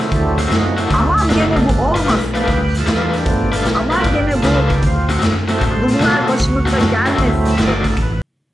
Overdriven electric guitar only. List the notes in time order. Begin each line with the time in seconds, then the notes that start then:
0.38 D3 A3 C4 F#4
0.77 D3 A3 C4 F#4
1.30 D3 A3 C4 F#4
1.95 G3 D4 F4 B4
2.34 G3 D4 F4 B4
2.86 G3 D4 F4 B4
3.52 G3 D4 F4 B4
3.90 G3 D4 F4 B4
4.43 G3 D4 F4 B4
5.09 D3 A3 C4 F#4
5.48 D3 A3 C4 F#4
6.00 D3 A3 C4 F#4
6.66 D3 A3 C4 F#4
7.06 D3 A3 C4 F#4
7.58 D3 A3 C4 F#4